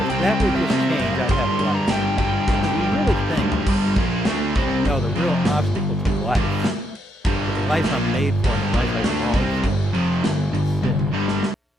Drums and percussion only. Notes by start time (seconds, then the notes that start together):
0.10 ride
0.40 kick, ride
0.70 snare, ride
0.99 ride
1.29 kick, ride
1.59 ride
1.88 snare, ride
2.18 kick, ride
2.47 kick, snare
2.63 snare
2.92 mid tom
3.07 kick
3.37 floor tom
3.52 floor tom
3.66 kick, crash
3.96 kick, crash
4.25 snare, crash
4.55 kick, crash
4.85 kick, crash
5.16 crash
5.45 snare, crash
5.75 crash
6.05 kick, crash
6.35 kick, crash
6.64 snare, crash
6.95 crash
7.25 kick, crash
7.55 crash
7.70 snare
7.84 snare, crash
8.14 crash
8.44 kick, crash
8.74 kick, crash
9.04 snare, crash
9.34 kick, crash
9.64 kick, crash
9.95 crash
10.24 snare, crash
10.54 crash
10.84 high tom
10.99 high tom
11.28 snare
11.43 snare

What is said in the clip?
If that would just change, I'd have life. But do we really think, no, the real obstacle to life, to the life I'm made for and the life I long for, is sin?